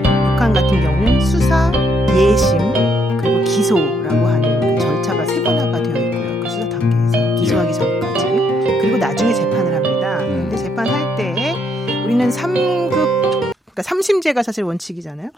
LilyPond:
<<
  \new Staff \with { instrumentName = "Clean electric guitar" } { \time 4/4 \key c \minor \tempo 4 = 89 d''8 r16 c''16 bes'8 d''16 r8. c''8. r8. | ees''8 r16 c''16 bes'8 f''16 r8. ees''8. r8. | ees''8 r16 c''16 bes'8 f''16 r8. ees''8 r8 c''16 r16 | d''8 r16 c''16 bes'8 f''16 r8. d''8. r8. |
d''8 r16 bes'16 c''8 bes'16 r8. c''8 r8 c''16 r16 | }
  \new Staff \with { instrumentName = "Steel-string acoustic guitar" } { \time 4/4 \key c \minor r2. c''8. bes'16 | bes'8. g'8. f'8 ees'8. g'16 f'8. r16 | r2. ees'8. f'16 | g'8. bes'8. c''2 r8 |
r2. c''8. bes'16 | }
  \new Staff \with { instrumentName = "Upright piano" } { \time 4/4 \key c \minor <c' g' d''>4. r4 <c' g' d''>8 r8 <c' g' d''>8 | r1 | r1 | r1 |
r1 | }
  \new Staff \with { instrumentName = "Nylon-string guitar" } { \time 4/4 \key c \minor c4 g4 c8 c'8 g8 c''8 | <bes, bes'>8 bes8 f8 f'8 bes,8 bes8 f8 aes'16 bes'16 | <bes, bes'>8 bes8 f8 f'8 bes,8 bes8 f8 bes'8 | <c g'>8 c'8 g8 d'8 c8 c'8 g8 g'8 |
<c g'>8 c'8 g8 d'8 c8 c'8 g8 g'8 | }
  \new Staff \with { instrumentName = "Upright bass" } { \clef bass \time 4/4 \key c \minor c,4. c,4 c,4 aes,,8 | r1 | r1 | r1 |
r1 | }
>>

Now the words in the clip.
북한 같은 경우는 수사, 예심, 그리고 기소라고 하는 그 절차가 세분화가 되어 있고요. 그 수사 단계에서 기소하기 예. 전까지. 그리고 나중에 재판을 합니다. 그런데 음. 재판할 때에 우리는 3급 그러니까 삼심제가 사실 원칙이잖아요.